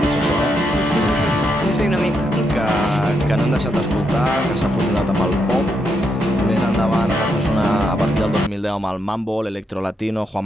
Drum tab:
CC |x---x---x-------|----------------|----------------|x---------------|
HH |----------------|o---o---o---o---|o---o---o---o---|----o---o---o---|
SD |--o---o---o-o-o-|--o---o---o---o-|--o---o---o---o-|--o---o---o---o-|
BD |o--oo---o---o---|o---o---o---o--o|o---o---o---o--o|o---o---o---o--o|

CC |----------------|x---------------|
HH |o---o---o---o---|----o---o---o---|
SD |--o---o---o---o-|--o---o---o---o-|
BD |o---o---o---o--o|o---o---o---o--o|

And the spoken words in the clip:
potser us sonen, sí, una mica. que, que no hem deixat d'escoltar, que s'ha fusionat amb el pop, Mhm. més endavant es va fusionar a partir del 2010 amb el mambo, l'electro latino, Juan